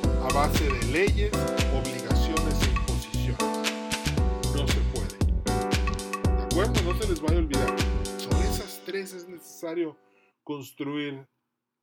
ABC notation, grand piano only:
X:1
M:4/4
L:1/8
Q:"Swing 16ths" 1/4=116
K:Em
V:1 name="Grand piano"
[G,B,CE]4- [G,B,CE] [G,B,CE]3 | [A,B,DF]4- [A,B,DF] [A,B,DA]3 | [G,B,DF]4- [G,B,DF] [G,B,DF]3 | [G,B,DF]4- [G,B,DF] [G,B,DF]3 |
[G,B,DF] z6 z |]